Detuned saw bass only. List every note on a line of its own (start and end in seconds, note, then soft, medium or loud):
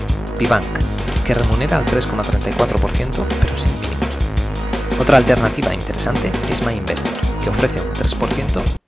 0.10 0.62 G#1 loud
0.62 1.00 G#1 loud
0.98 1.42 F#1 medium
1.52 2.31 G#1 loud
2.41 2.57 G#1 medium
2.59 2.75 G#1 medium
2.77 3.21 D#1 medium
3.22 3.74 C#2 loud
3.84 4.18 C#2 loud
4.20 5.53 G#1 medium
5.62 5.79 G#1 medium
5.80 6.32 G#1 loud
6.34 6.69 G#1 loud
6.70 7.04 C#2 medium
7.23 8.03 G#1 loud
8.13 8.29 G#1 medium
8.30 8.47 G#1 medium
8.49 8.77 D#1 medium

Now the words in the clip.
Pibank, que remunera al 3,34% pero sin mínimos. Otra alternativa interesante es MyInvestor, que ofrece un 3%